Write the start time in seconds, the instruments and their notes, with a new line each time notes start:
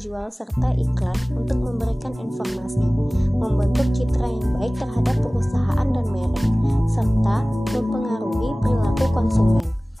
0.57 fingered electric bass B1, analog synth pad B2, nylon-string guitar B2, synth texture B5
0.70 analog synth pad B3
0.78 nylon-string guitar D3
0.87 analog synth pad F#4
0.94 nylon-string guitar F#3, cabasa
1.14 nylon-string guitar B3
1.30 nylon-string guitar D4
1.51 nylon-string guitar B3
1.67 nylon-string guitar F#3, cabasa
1.88 nylon-string guitar D3
1.98 analog synth pad D5
2.04 nylon-string guitar B2
2.24 nylon-string guitar D3
2.40 nylon-string guitar F#3, cabasa
2.61 nylon-string guitar B3, cabasa
2.77 fingered electric bass A1, nylon-string guitar B2
2.97 nylon-string guitar D3
3.13 fingered electric bass F#1, nylon-string guitar F#3, cabasa
3.34 nylon-string guitar B3, cabasa
3.50 fingered electric bass B1, nylon-string guitar D4
3.71 nylon-string guitar B3
3.86 nylon-string guitar F#3, cabasa
4.07 nylon-string guitar D3, cabasa
4.23 nylon-string guitar B2, cabasa
4.43 nylon-string guitar D3
4.59 nylon-string guitar F#3, cabasa
4.80 nylon-string guitar B3, cabasa
4.96 fingered electric bass A1, nylon-string guitar B2, cabasa
5.16 nylon-string guitar D3
5.32 fingered electric bass F#1, nylon-string guitar F#3, cabasa
5.53 fingered electric bass F#1, nylon-string guitar B3, cabasa
5.69 nylon-string guitar D4, cabasa
5.89 nylon-string guitar B3
6.05 nylon-string guitar F#3, cabasa
6.26 nylon-string guitar D3, cabasa
6.42 fingered electric bass A1, analog synth pad A2, nylon-string guitar A2, cabasa
6.54 analog synth pad A3
6.63 nylon-string guitar C#3
6.79 nylon-string guitar E3, cabasa
6.85 analog synth pad C#5
6.99 nylon-string guitar A3, cabasa
7.15 nylon-string guitar A2, analog synth pad E4, cabasa
7.36 nylon-string guitar C#3
7.52 nylon-string guitar E3, cabasa
7.72 nylon-string guitar A3, cabasa
7.89 nylon-string guitar C#4, cabasa
8.09 nylon-string guitar A3
8.25 nylon-string guitar E3, cabasa
8.46 nylon-string guitar C#3, cabasa
8.61 fingered electric bass G1, nylon-string guitar A2, cabasa
8.83 nylon-string guitar C#3
8.98 fingered electric bass E1, nylon-string guitar E3, cabasa
9.19 nylon-string guitar A3, cabasa
9.35 fingered electric bass A1, nylon-string guitar A2, cabasa
9.55 nylon-string guitar C#3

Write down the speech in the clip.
jual serta iklan untuk memberikan informasi, membentuk citra yang baik terhadap perusahaan dan merek, serta mempengaruhi perilaku konsumen.